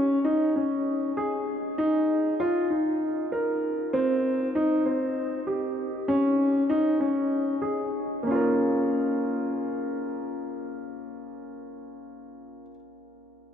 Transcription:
0, 0, Header, 1, 2, 480
1, 0, Start_track
1, 0, Tempo, 614125
1, 1396, Time_signature, 7, 3, 24, 8
1, 10578, End_track
2, 0, Start_track
2, 0, Title_t, "Grand piano"
2, 0, Program_c, 0, 0
2, 0, Note_on_c, 0, 61, 87
2, 128, Note_off_c, 0, 61, 0
2, 192, Note_on_c, 0, 63, 78
2, 400, Note_off_c, 0, 63, 0
2, 437, Note_on_c, 0, 61, 54
2, 852, Note_off_c, 0, 61, 0
2, 915, Note_on_c, 0, 68, 68
2, 1331, Note_off_c, 0, 68, 0
2, 1393, Note_on_c, 0, 63, 83
2, 1810, Note_off_c, 0, 63, 0
2, 1875, Note_on_c, 0, 65, 82
2, 2083, Note_off_c, 0, 65, 0
2, 2113, Note_on_c, 0, 63, 56
2, 2530, Note_off_c, 0, 63, 0
2, 2596, Note_on_c, 0, 70, 66
2, 3011, Note_off_c, 0, 70, 0
2, 3074, Note_on_c, 0, 60, 82
2, 3490, Note_off_c, 0, 60, 0
2, 3558, Note_on_c, 0, 63, 81
2, 3764, Note_off_c, 0, 63, 0
2, 3796, Note_on_c, 0, 60, 61
2, 4210, Note_off_c, 0, 60, 0
2, 4275, Note_on_c, 0, 67, 65
2, 4688, Note_off_c, 0, 67, 0
2, 4754, Note_on_c, 0, 61, 81
2, 5167, Note_off_c, 0, 61, 0
2, 5233, Note_on_c, 0, 63, 82
2, 5440, Note_off_c, 0, 63, 0
2, 5473, Note_on_c, 0, 61, 60
2, 5886, Note_off_c, 0, 61, 0
2, 5953, Note_on_c, 0, 68, 60
2, 6366, Note_off_c, 0, 68, 0
2, 6433, Note_on_c, 0, 58, 59
2, 6463, Note_on_c, 0, 61, 60
2, 6494, Note_on_c, 0, 65, 68
2, 6527, Note_on_c, 0, 70, 67
2, 9867, Note_off_c, 0, 58, 0
2, 9898, Note_off_c, 0, 61, 0
2, 9928, Note_off_c, 0, 65, 0
2, 9961, Note_off_c, 0, 70, 0
2, 10578, End_track
0, 0, End_of_file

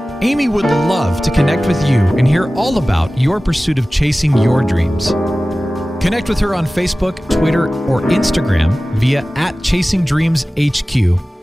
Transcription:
0, 0, Header, 1, 2, 480
1, 0, Start_track
1, 0, Key_signature, -3, "minor"
1, 0, Tempo, 740741
1, 1370, Time_signature, 4, 2, 24, 8
1, 6359, End_track
2, 0, Start_track
2, 0, Title_t, "Grand piano"
2, 0, Program_c, 0, 0
2, 0, Control_c, 0, 64, 127
2, 0, Note_on_c, 0, 58, 84
2, 0, Note_on_c, 0, 62, 77
2, 0, Note_on_c, 0, 65, 81
2, 0, Note_on_c, 0, 67, 94
2, 118, Note_off_c, 0, 62, 0
2, 121, Note_off_c, 0, 65, 0
2, 123, Note_off_c, 0, 67, 0
2, 137, Note_off_c, 0, 58, 0
2, 403, Note_on_c, 0, 58, 88
2, 410, Note_on_c, 0, 62, 78
2, 413, Note_on_c, 0, 65, 80
2, 418, Note_on_c, 0, 69, 79
2, 456, Note_off_c, 0, 69, 0
2, 460, Note_on_c, 0, 70, 96
2, 880, Note_off_c, 0, 62, 0
2, 883, Note_off_c, 0, 65, 0
2, 884, Note_on_c, 0, 43, 87
2, 886, Note_off_c, 0, 58, 0
2, 888, Note_on_c, 0, 59, 75
2, 890, Note_on_c, 0, 62, 75
2, 893, Note_on_c, 0, 65, 80
2, 897, Note_on_c, 0, 68, 95
2, 899, Control_c, 0, 64, 0
2, 915, Note_off_c, 0, 70, 0
2, 1008, Control_c, 0, 64, 127
2, 1271, Note_off_c, 0, 43, 0
2, 1273, Note_off_c, 0, 59, 0
2, 1274, Note_off_c, 0, 62, 0
2, 1275, Note_off_c, 0, 65, 0
2, 1277, Note_off_c, 0, 68, 0
2, 1358, Note_on_c, 0, 48, 66
2, 1365, Note_on_c, 0, 58, 58
2, 1372, Note_on_c, 0, 62, 60
2, 1379, Note_on_c, 0, 63, 58
2, 1380, Control_c, 0, 64, 0
2, 1387, Note_on_c, 0, 67, 72
2, 1504, Control_c, 0, 64, 127
2, 2778, Note_off_c, 0, 48, 0
2, 2782, Note_off_c, 0, 58, 0
2, 2785, Note_off_c, 0, 62, 0
2, 2788, Note_off_c, 0, 63, 0
2, 2792, Note_off_c, 0, 67, 0
2, 2803, Note_on_c, 0, 42, 60
2, 2806, Note_on_c, 0, 57, 59
2, 2810, Note_on_c, 0, 61, 58
2, 2813, Note_on_c, 0, 64, 59
2, 2816, Note_on_c, 0, 67, 54
2, 2817, Control_c, 0, 64, 0
2, 2855, Note_off_c, 0, 67, 0
2, 2859, Note_on_c, 0, 68, 72
2, 2943, Control_c, 0, 64, 127
2, 3276, Note_on_c, 0, 41, 64
2, 3283, Note_on_c, 0, 56, 59
2, 3286, Note_off_c, 0, 42, 0
2, 3288, Note_off_c, 0, 57, 0
2, 3289, Note_on_c, 0, 60, 61
2, 3290, Note_off_c, 0, 61, 0
2, 3291, Note_off_c, 0, 64, 0
2, 3297, Control_c, 0, 64, 0
2, 3297, Note_on_c, 0, 63, 61
2, 3303, Note_on_c, 0, 67, 74
2, 3314, Note_off_c, 0, 68, 0
2, 3426, Control_c, 0, 64, 127
2, 4697, Note_off_c, 0, 41, 0
2, 4700, Note_off_c, 0, 56, 0
2, 4703, Note_off_c, 0, 60, 0
2, 4708, Note_off_c, 0, 63, 0
2, 4710, Note_off_c, 0, 67, 0
2, 4724, Note_on_c, 0, 49, 67
2, 4729, Note_on_c, 0, 56, 58
2, 4731, Note_on_c, 0, 59, 60
2, 4736, Note_on_c, 0, 63, 60
2, 4739, Control_c, 0, 64, 0
2, 4739, Note_on_c, 0, 64, 72
2, 4860, Control_c, 0, 64, 127
2, 5202, Note_on_c, 0, 48, 65
2, 5207, Note_off_c, 0, 49, 0
2, 5209, Note_off_c, 0, 56, 0
2, 5209, Note_on_c, 0, 55, 62
2, 5211, Note_off_c, 0, 59, 0
2, 5213, Note_off_c, 0, 63, 0
2, 5214, Note_off_c, 0, 64, 0
2, 5216, Note_on_c, 0, 58, 63
2, 5219, Control_c, 0, 64, 0
2, 5223, Note_on_c, 0, 62, 61
2, 5229, Note_on_c, 0, 63, 77
2, 5346, Control_c, 0, 64, 127
2, 6359, Note_off_c, 0, 48, 0
2, 6359, Note_off_c, 0, 55, 0
2, 6359, Note_off_c, 0, 58, 0
2, 6359, Note_off_c, 0, 62, 0
2, 6359, Note_off_c, 0, 63, 0
2, 6359, End_track
0, 0, End_of_file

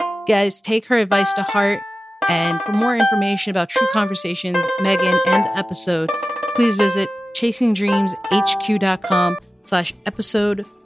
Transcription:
0, 0, Header, 1, 2, 480
1, 0, Start_track
1, 0, Tempo, 755668
1, 462, Time_signature, 2, 2, 24, 8
1, 1909, Tempo, 787402
1, 3349, Tempo, 742574
1, 5269, Tempo, 786370
1, 5908, End_track
2, 0, Start_track
2, 0, Title_t, "Pipa"
2, 0, Program_c, 0, 105
2, 0, Note_on_c, 0, 55, 44
2, 0, Note_on_c, 0, 65, 57
2, 324, Note_off_c, 0, 65, 0
2, 708, Note_on_c, 0, 67, 62
2, 927, Note_off_c, 0, 67, 0
2, 937, Note_off_c, 0, 55, 0
2, 944, Note_on_c, 0, 69, 67
2, 1398, Note_off_c, 0, 69, 0
2, 1410, Note_on_c, 0, 67, 67
2, 1459, Note_off_c, 0, 67, 0
2, 1467, Note_on_c, 0, 67, 48
2, 1501, Note_off_c, 0, 67, 0
2, 1509, Note_on_c, 0, 67, 46
2, 1545, Note_off_c, 0, 67, 0
2, 1553, Note_on_c, 0, 67, 42
2, 1584, Note_off_c, 0, 67, 0
2, 1592, Note_on_c, 0, 67, 47
2, 1644, Note_off_c, 0, 67, 0
2, 1650, Note_on_c, 0, 67, 38
2, 1680, Note_off_c, 0, 67, 0
2, 1688, Note_on_c, 0, 67, 42
2, 1730, Note_off_c, 0, 67, 0
2, 1737, Note_on_c, 0, 67, 39
2, 1779, Note_off_c, 0, 67, 0
2, 1787, Note_on_c, 0, 67, 51
2, 1836, Note_off_c, 0, 67, 0
2, 1904, Note_on_c, 0, 79, 73
2, 2203, Note_off_c, 0, 79, 0
2, 2203, Note_on_c, 0, 77, 73
2, 2365, Note_off_c, 0, 77, 0
2, 2367, Note_on_c, 0, 72, 66
2, 2508, Note_off_c, 0, 72, 0
2, 2508, Note_on_c, 0, 74, 66
2, 2844, Note_off_c, 0, 74, 0
2, 2846, Note_on_c, 0, 72, 62
2, 2892, Note_off_c, 0, 72, 0
2, 2900, Note_on_c, 0, 72, 43
2, 2924, Note_off_c, 0, 72, 0
2, 2932, Note_on_c, 0, 72, 47
2, 2984, Note_off_c, 0, 72, 0
2, 2991, Note_on_c, 0, 72, 40
2, 3028, Note_off_c, 0, 72, 0
2, 3035, Note_on_c, 0, 72, 47
2, 3078, Note_off_c, 0, 72, 0
2, 3085, Note_on_c, 0, 72, 39
2, 3112, Note_off_c, 0, 72, 0
2, 3119, Note_on_c, 0, 72, 42
2, 3153, Note_off_c, 0, 72, 0
2, 3160, Note_on_c, 0, 72, 43
2, 3190, Note_off_c, 0, 72, 0
2, 3197, Note_on_c, 0, 72, 52
2, 3260, Note_off_c, 0, 72, 0
2, 3286, Note_on_c, 0, 72, 52
2, 3323, Note_on_c, 0, 69, 70
2, 3336, Note_on_c, 0, 45, 48
2, 3338, Note_off_c, 0, 72, 0
2, 3797, Note_off_c, 0, 69, 0
2, 3813, Note_on_c, 0, 74, 67
2, 3838, Note_off_c, 0, 74, 0
2, 3846, Note_on_c, 0, 74, 48
2, 3896, Note_off_c, 0, 74, 0
2, 3904, Note_on_c, 0, 74, 51
2, 3940, Note_off_c, 0, 74, 0
2, 3948, Note_on_c, 0, 74, 45
2, 3982, Note_off_c, 0, 74, 0
2, 3990, Note_on_c, 0, 74, 47
2, 4026, Note_off_c, 0, 74, 0
2, 4034, Note_on_c, 0, 74, 43
2, 4060, Note_off_c, 0, 74, 0
2, 4067, Note_on_c, 0, 74, 48
2, 4108, Note_off_c, 0, 74, 0
2, 4115, Note_on_c, 0, 74, 43
2, 4157, Note_off_c, 0, 74, 0
2, 4164, Note_on_c, 0, 74, 54
2, 4226, Note_off_c, 0, 74, 0
2, 4271, Note_on_c, 0, 72, 76
2, 4777, Note_off_c, 0, 45, 0
2, 4935, Note_off_c, 0, 72, 0
2, 4971, Note_on_c, 0, 72, 51
2, 5000, Note_on_c, 0, 69, 66
2, 5020, Note_off_c, 0, 72, 0
2, 5197, Note_off_c, 0, 69, 0
2, 5208, Note_on_c, 0, 69, 51
2, 5252, Note_off_c, 0, 69, 0
2, 5253, Note_on_c, 0, 55, 52
2, 5254, Note_on_c, 0, 67, 65
2, 5697, Note_on_c, 0, 77, 49
2, 5742, Note_off_c, 0, 77, 0
2, 5744, Note_on_c, 0, 74, 74
2, 5908, Note_off_c, 0, 55, 0
2, 5908, Note_off_c, 0, 67, 0
2, 5908, Note_off_c, 0, 74, 0
2, 5908, End_track
0, 0, End_of_file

